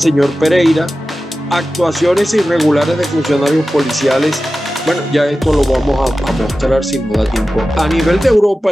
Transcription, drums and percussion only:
0.02 closed hi-hat
0.24 snare
0.45 closed hi-hat
0.67 snare
0.89 closed hi-hat
1.10 snare
1.32 closed hi-hat
1.53 snare
1.75 closed hi-hat
1.96 snare
2.18 snare, closed hi-hat
2.40 snare
2.61 snare, closed hi-hat
2.83 snare
3.04 snare, closed hi-hat
3.26 snare
3.47 snare, closed hi-hat
3.69 snare
3.80 snare
3.91 snare, closed hi-hat
4.02 snare
4.12 snare
4.24 snare
4.34 snare, closed hi-hat
4.45 snare
4.55 snare
4.67 snare
4.77 snare, closed hi-hat
4.88 snare
5.42 kick, crash
5.53 finger snap
5.63 closed hi-hat
5.75 finger snap
6.07 closed hi-hat
6.18 finger snap
6.28 snare
6.50 kick, closed hi-hat
6.93 closed hi-hat
7.14 kick
7.26 finger snap
7.36 closed hi-hat
7.48 finger snap
7.79 closed hi-hat
7.91 finger snap
8.01 snare
8.22 kick, snare, closed hi-hat

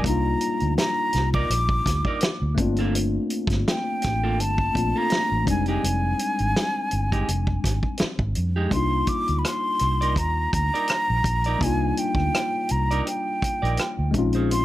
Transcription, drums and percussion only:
0.04 kick, closed hi-hat
0.41 closed hi-hat
0.60 closed hi-hat
0.78 snare, closed hi-hat
1.13 snare, closed hi-hat
1.34 kick
1.50 closed hi-hat
1.69 kick
1.86 kick, snare, closed hi-hat
2.05 kick
2.21 snare, closed hi-hat
2.58 kick, closed hi-hat
2.76 closed hi-hat
2.95 closed hi-hat
3.30 closed hi-hat
3.47 kick, snare, closed hi-hat
3.68 snare, closed hi-hat
4.02 kick, snare, closed hi-hat
4.40 closed hi-hat
4.58 kick
4.75 kick, closed hi-hat
5.10 snare, closed hi-hat
5.47 kick, closed hi-hat
5.66 closed hi-hat
5.84 closed hi-hat
6.19 closed hi-hat
6.39 closed hi-hat
6.56 snare, closed hi-hat
6.91 closed hi-hat
7.12 kick, closed hi-hat
7.29 closed hi-hat
7.47 kick
7.64 kick, snare, closed hi-hat
7.83 kick
7.98 snare, closed hi-hat
8.19 kick
8.35 closed hi-hat
8.71 kick, closed hi-hat
9.07 kick, closed hi-hat
9.28 closed hi-hat
9.45 cross-stick, closed hi-hat
9.79 cross-stick, closed hi-hat
10.02 closed hi-hat
10.16 kick, closed hi-hat
10.53 kick, closed hi-hat
10.75 closed hi-hat
10.88 cross-stick, closed hi-hat
11.24 kick, closed hi-hat
11.44 closed hi-hat
11.61 kick, closed hi-hat
11.97 closed hi-hat
12.15 kick, cross-stick
12.35 cross-stick, closed hi-hat
12.69 closed hi-hat
12.91 closed hi-hat
13.07 closed hi-hat
13.42 kick, closed hi-hat
13.65 closed hi-hat
13.77 cross-stick, closed hi-hat
14.14 kick, closed hi-hat
14.33 closed hi-hat
14.51 closed hi-hat

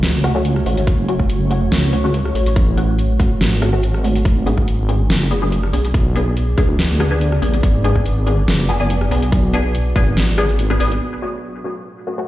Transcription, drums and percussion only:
0.03 snare, closed hi-hat
0.24 cross-stick, closed hi-hat
0.45 closed hi-hat
0.56 cross-stick
0.66 open hi-hat
0.77 closed hi-hat
0.87 kick, closed hi-hat
1.08 closed hi-hat
1.20 kick
1.30 closed hi-hat
1.51 closed hi-hat
1.72 snare, closed hi-hat
1.93 closed hi-hat
2.14 closed hi-hat
2.25 cross-stick
2.35 open hi-hat
2.46 closed hi-hat
2.56 kick, closed hi-hat
2.77 closed hi-hat
2.99 closed hi-hat
3.20 kick, closed hi-hat
3.41 snare, closed hi-hat
3.62 cross-stick, closed hi-hat
3.83 closed hi-hat
3.94 cross-stick
4.04 open hi-hat
4.15 closed hi-hat
4.25 kick, closed hi-hat
4.47 closed hi-hat
4.58 kick
4.68 closed hi-hat
4.89 closed hi-hat
5.10 snare, closed hi-hat
5.31 closed hi-hat
5.52 closed hi-hat
5.63 cross-stick
5.73 open hi-hat
5.85 closed hi-hat
5.94 kick, closed hi-hat
6.16 closed hi-hat
6.37 closed hi-hat
6.58 kick, closed hi-hat
6.79 snare, closed hi-hat
7.00 cross-stick, closed hi-hat
7.21 closed hi-hat
7.32 cross-stick
7.42 open hi-hat
7.54 closed hi-hat
7.63 kick, closed hi-hat
7.85 closed hi-hat
7.96 kick
8.06 closed hi-hat
8.27 closed hi-hat
8.48 snare, closed hi-hat
8.69 closed hi-hat
8.90 closed hi-hat
9.01 cross-stick
9.11 open hi-hat
9.22 closed hi-hat
9.32 kick, closed hi-hat
9.54 closed hi-hat
9.75 closed hi-hat
9.96 kick, open hi-hat
10.17 snare, closed hi-hat
10.38 cross-stick, closed hi-hat
10.49 closed hi-hat
10.59 closed hi-hat
10.70 cross-stick
10.80 open hi-hat
10.92 closed hi-hat

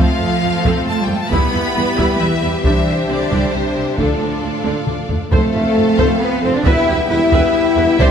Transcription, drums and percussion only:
0.65 taiko
1.32 taiko
1.99 taiko
2.64 taiko
3.32 taiko
3.99 taiko
4.65 taiko high
4.87 taiko mid
5.09 taiko low
5.32 taiko
5.99 taiko
6.66 taiko
7.32 taiko
7.99 taiko

